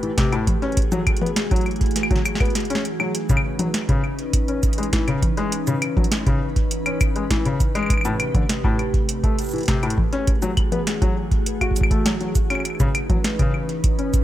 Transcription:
Already playing: C3 A3 G4 B4
0.03 E3, closed hi-hat
0.18 C3, kick, snare, closed hi-hat
0.32 A2, closed hi-hat, claves
0.47 E3 F#4 G#4, kick, closed hi-hat, high tom
0.62 C#4, closed hi-hat
0.72 closed hi-hat
0.77 kick, closed hi-hat
0.92 F#3, closed hi-hat, high tom, shaker
1.07 kick, closed hi-hat, claves
1.17 closed hi-hat
1.21 B3, high tom
1.26 closed hi-hat
1.36 snare, closed hi-hat
1.51 F#3, kick, closed hi-hat
1.56 closed hi-hat
1.66 closed hi-hat, claves
1.71 closed hi-hat
1.76 closed hi-hat
1.81 kick, closed hi-hat
1.86 closed hi-hat
1.91 closed hi-hat
1.96 snare, closed hi-hat
2.03 claves
2.11 F#3, kick, closed hi-hat
2.16 snare
2.25 closed hi-hat, claves, shaker
2.35 snare
2.40 B3, kick, closed hi-hat, claves
2.45 closed hi-hat
2.50 closed hi-hat
2.55 snare, closed hi-hat
2.60 closed hi-hat
2.65 closed hi-hat
2.70 C#4, closed hi-hat
2.75 snare
2.85 closed hi-hat
3.00 F#3, claves
3.15 E3 C#4 D#4 B4, closed hi-hat
3.29 C#3, kick, closed hi-hat, shaker
3.37 claves
3.59 F#3, closed hi-hat, high tom
3.74 snare, closed hi-hat
3.89 C#3, kick, closed hi-hat
4.04 claves
4.19 closed hi-hat
4.33 kick, closed hi-hat
4.48 C#4, closed hi-hat
4.63 kick, closed hi-hat, shaker
4.73 closed hi-hat
4.78 G#3, closed hi-hat
4.83 closed hi-hat
4.93 E3, kick, snare, closed hi-hat
5.08 C#3, closed hi-hat, claves
5.22 kick, closed hi-hat, high tom
5.37 G#3, closed hi-hat
5.52 closed hi-hat
5.67 C#3, closed hi-hat, shaker
5.82 closed hi-hat, claves
5.97 F#3, kick, high tom
6.04 closed hi-hat
6.12 snare, closed hi-hat
6.26 C#3, kick, closed hi-hat
6.56 kick, closed hi-hat
6.71 closed hi-hat
6.86 C#4, closed hi-hat, claves
7.01 kick, closed hi-hat, claves, shaker
7.16 G#3, closed hi-hat
7.30 E3, kick, snare, closed hi-hat
7.45 C#3, closed hi-hat
7.60 kick, closed hi-hat, shaker
7.75 G#3, closed hi-hat, claves
7.79 claves
7.83 claves
7.86 C3 A3 G4, kick, closed hi-hat, claves
7.90 claves
7.94 claves
7.98 claves
8.01 A2, closed hi-hat, claves, shaker
8.20 closed hi-hat, claves
8.34 D3, kick, closed hi-hat, high tom
8.49 snare, closed hi-hat
8.64 A2, kick
8.79 closed hi-hat, claves
8.94 kick, closed hi-hat
9.09 closed hi-hat
9.24 A3, kick, closed hi-hat
9.39 closed hi-hat, shaker
9.41 shaker
9.43 shaker
9.46 shaker
9.48 shaker
9.51 E3, closed hi-hat, shaker
9.56 closed hi-hat
9.58 closed hi-hat
9.61 closed hi-hat
9.63 closed hi-hat
9.66 snare, closed hi-hat
9.68 C3, kick, closed hi-hat
9.83 A2, closed hi-hat, claves
9.90 closed hi-hat
9.98 E3 A3 F#4 G#4, kick, high tom
10.13 C#4, closed hi-hat
10.27 kick, closed hi-hat
10.42 F#3, closed hi-hat, shaker
10.57 kick, closed hi-hat, claves
10.72 B3, closed hi-hat, high tom
10.87 snare, closed hi-hat
11.02 F#3, kick, closed hi-hat
11.31 kick, closed hi-hat
11.46 closed hi-hat
11.61 F#4, kick, closed hi-hat, claves
11.71 kick
11.76 closed hi-hat, shaker
11.81 kick, claves
11.91 A3, kick, closed hi-hat
12.06 F#3, snare, closed hi-hat
12.21 F#3, closed hi-hat
12.35 kick, closed hi-hat, shaker
12.50 C#4, closed hi-hat, claves
12.55 claves
12.60 claves
12.65 C#4 D#4 B4, closed hi-hat, claves
12.70 claves
12.75 claves
12.80 C#3, kick, closed hi-hat, shaker
12.95 closed hi-hat, claves
13.10 F#3, kick, closed hi-hat, high tom
13.24 snare, closed hi-hat
13.39 C#3, kick, closed hi-hat
13.54 claves
13.69 closed hi-hat
13.84 kick, closed hi-hat
13.99 C#4, closed hi-hat
14.14 kick, closed hi-hat, shaker

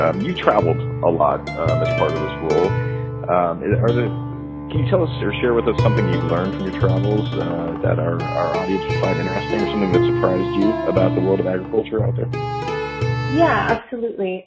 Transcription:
Already playing: D2 B4
0.06 A4
0.13 A4
0.20 A4
0.29 A4
0.35 A4
0.43 A4
0.51 A4
0.58 A4, darbuka dum
1.14 darbuka ka
1.31 darbuka tek
1.47 F5
1.65 E5, darbuka dum
1.85 D5 E5
1.91 D5
1.98 C5, darbuka tek
2.09 D5
2.16 B4
2.50 A4
2.58 B4
2.64 A4
2.69 darbuka dum
3.21 darbuka ka
3.37 darbuka tek
3.71 D2, darbuka dum
3.88 D4
4.07 darbuka tek
4.75 darbuka dum
5.27 darbuka ka
5.45 darbuka tek
5.78 B4, darbuka dum
5.97 A4
6.13 D4, darbuka tek
6.21 D4
6.29 D4
6.36 D4
6.45 D4, darbuka ka
6.52 D4
6.59 D4
6.66 D4
6.73 D4
6.80 D4, darbuka dum
6.89 D4
6.97 D4
7.04 D4
7.11 D4
7.17 D4, darbuka tek
7.25 D4, darbuka ka
7.32 D4, darbuka tek
7.40 D4, darbuka ka
7.51 darbuka tek
7.59 darbuka ka
7.68 darbuka tek
7.76 darbuka ka
7.85 D2, darbuka dum
8.20 G#4, darbuka tek
8.54 A4
8.89 A4, darbuka dum
8.95 B4
9.03 A4
9.41 darbuka ka
9.50 F4
9.57 G#4, darbuka tek
9.65 F4
9.73 G#4
9.92 F4, darbuka dum
10.27 darbuka tek
10.61 E4
10.96 D4, darbuka dum
11.47 darbuka ka
11.65 darbuka tek
11.98 D2, darbuka dum
12.33 G#4
12.62 B4
12.68 A4
13.01 A4, darbuka dum
13.53 darbuka ka
13.69 G#4, darbuka tek

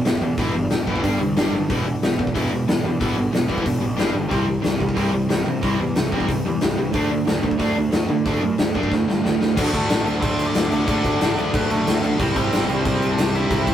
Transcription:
0.05 E1 E2 B2 E3 B3, snare, open hi-hat
0.21 E2 B2 E3 B3
0.37 E1 E2 B2 E3 B3 E4, kick, open hi-hat
0.54 G1 E2 B2 E3 B3
0.70 E1 E2 B2 E3 B3, snare, open hi-hat
0.87 F#1 E2 B2 E3 B3 E4, kick
0.96 kick
1.03 G1 G2 D3 G3 D4 G4, kick, open hi-hat
1.19 C2 G2 D3 G3 D4
1.36 G1 G2 D3 G3 D4 G4, snare, open hi-hat
1.53 F#1 G2 D3 G3 D4
1.69 E1 E2 B2 E3 B3 E4, kick, open hi-hat
1.85 E2 B2 E3 B3
2.02 E1 E2 B2 E3 B3, snare, open hi-hat
2.18 E1 E2 B2 E3 B3, kick
2.27 kick
2.34 E1 E2 B2 E3 B3 E4, kick, open hi-hat
2.51 E1 E2 B2 E3 B3
2.68 E1 E2 B2 E3 B3, snare, open hi-hat
2.83 E2 B2 E3 B3
3.00 E1 E2 B2 E3 B3 E4, kick, open hi-hat
3.16 G1 E2 B2 E3 B3
3.32 E1 E2 B2 E3 B3, snare, open hi-hat
3.47 G1 E2 B2 E3 B3 E4, kick
3.58 kick
3.64 E1 E2 B2 E3 B3, kick, open hi-hat
3.80 A1 E2 B2 E3 B3
3.96 G1 G2 D3 G3 D4 G4, snare, open hi-hat
4.13 G1 G2 D3 G3 D4
4.29 C2 C3 E3 G3 C4, kick, open hi-hat
4.46 C3 E3 G3
4.62 C2 C3 E3 G3, snare, open hi-hat
4.78 C2 C3 E3 G3, kick
4.89 kick
4.95 C2 C3 E3 G3 C4, kick, open hi-hat
5.12 C2 C3 E3 G3
5.29 C2 C3 E3 G3, snare, open hi-hat
5.45 C3 E3 G3
5.63 C2 C3 E3 G3 C4, kick, open hi-hat
5.80 E2 C3 E3 G3
5.95 C2 C3 E3 G3, snare, open hi-hat
6.12 E2 C3 E3 G3 C4, kick
6.20 kick
6.27 C2 C3 E3 G3, kick, open hi-hat
6.45 E2 C3 E3 G3
6.61 C2 C3 E3 G3, snare, open hi-hat
6.77 C2 C3 E3 G3
6.93 D2 D3 A3 D4, kick, open hi-hat
7.11 D3 A3
7.27 D2 D3 A3, snare, open hi-hat
7.43 D2 D3 A3, kick
7.51 kick
7.59 D2 D3 A3 D4, kick, open hi-hat
7.76 D2 D3 A3
7.92 D2 D3 A3, snare, open hi-hat
8.09 D3 A3
8.25 D2 D3 A3 D4, kick, open hi-hat
8.42 F#2 D3 A3
8.58 D2 D3 A3, snare, open hi-hat
8.74 F#2 D3 A3 D4, kick
8.83 kick
8.91 D2 D3 A3, kick, snare
9.08 G2 D3 A3, snare
9.24 D2 D3 A3, snare
9.40 D2 D3 A3, snare
9.56 D2 D3 F#3 A3 D4 F#4, kick, crash
9.73 D2 A3 A4, kick, crash
9.90 A1, snare, crash
10.07 D2, crash
10.21 D2 C4 C5, kick, crash
10.39 crash
10.46 D4 D5
10.55 D2, snare, crash
10.70 D3 F#3 A3 D4 F#4 D5, crash
10.86 D2 D3 F#3 A3 D4 F#4, kick, crash
11.04 D2, kick, crash
11.21 A1, snare, crash
11.38 D2, crash
11.54 D2 B3 B4, kick, crash
11.70 A3 A4, crash
11.87 D2, snare, crash
12.02 D3 F#3 A3 D4 F#4, crash
12.19 C2 C3 G3 C4 E4 G4, kick, crash
12.36 C2 A3 A4, kick, crash
12.53 G1, snare, crash
12.69 C2, crash
12.85 C2 C4 C5, kick, crash
13.02 crash
13.11 D4 D5
13.18 C2, snare, crash
13.35 C3 G3 C4 E4 G4 E5, crash
13.50 C2 C3 G3 C4 E4 G4, kick, crash
13.67 C2, kick, crash

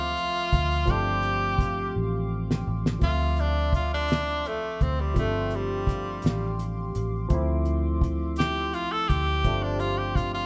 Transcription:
Already playing: D2 F3 A3 C4 F4 E5 C6 D6
0.17 C2, closed hi-hat
0.53 D2, kick, closed hi-hat
0.85 G1 F3 A3 C4 G4 F5 D6, kick, closed hi-hat
0.90 D4 G4
1.22 closed hi-hat
1.58 kick, closed hi-hat
1.96 A1
2.51 snare
2.67 A1
2.86 snare
2.99 D2 F3 A3 C4 F4 E5 D6, kick, closed hi-hat
3.05 E5
3.36 D4, closed hi-hat
3.73 F4, kick, closed hi-hat
3.94 D4
4.08 closed hi-hat
4.12 snare
4.45 C2 A3, closed hi-hat
4.81 D2 C4, kick, closed hi-hat
5.00 G3
5.14 G1 F3 A3 C4 G4 F5 D6, kick, closed hi-hat
5.18 A3 D4
5.50 closed hi-hat
5.55 G3
5.87 kick, closed hi-hat
6.22 A1, closed hi-hat
6.26 snare
6.59 closed hi-hat
6.95 A1, closed hi-hat
7.28 D2 F3 A3 C4 E5, kick, closed hi-hat
7.34 E4
7.65 closed hi-hat
8.01 kick, closed hi-hat
8.36 G4, closed hi-hat
8.40 snare
8.74 C2 F4, closed hi-hat
8.92 A4
9.09 D2 G4, kick, closed hi-hat
9.44 G1 F3 A3 C4 D4 G4 F5 C6, kick, closed hi-hat
9.62 D4
9.79 F4, closed hi-hat
9.98 G4
10.16 F4, kick, closed hi-hat
10.34 F4

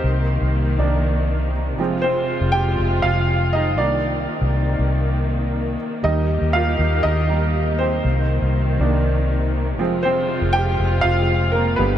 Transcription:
Already playing: C4 C5
0.04 C2 C3 D#3 A#3
0.42 C2
0.78 C2 D#3 A#3 D4
1.78 F1 F3 G#3 C4 F4
2.02 C4 C5
2.41 F1
2.52 G4 G5
2.79 F1
3.02 F1 F4 F5
3.53 D#4 D#5
3.78 C2 C3 D#3 A#3 D4 D5
4.41 C2
4.79 C2
6.03 D#2 D#3 G3 A#3 D#4 G4 D#5
6.42 D#2
6.53 F4 F5
6.79 D#2
7.03 D#2 D#4 D#5
7.29 G3 A#3 D#4
7.79 C4 C5
8.05 C2 C3 D#3
8.42 C2
8.79 C2 D#3 A#3 D4
9.79 F1 F3 G#3 C4 F4
10.03 C4 C5
10.42 F1
10.53 G4 G5
10.80 F1
11.01 F1 F4 F5
11.52 A#3 A#4
11.76 G1 D3 G3 B3 G4 B4

